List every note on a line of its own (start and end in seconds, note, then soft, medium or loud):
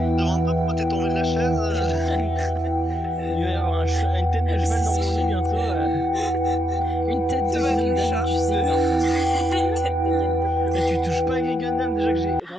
0.00 1.59 E2 medium
0.00 1.60 E3 medium
0.00 12.40 E4 medium
0.00 12.40 B4 medium
0.00 1.60 E5 medium
0.00 12.40 F#5 medium
0.00 12.40 G5 medium
1.60 12.40 E2 medium
1.60 12.40 E3 medium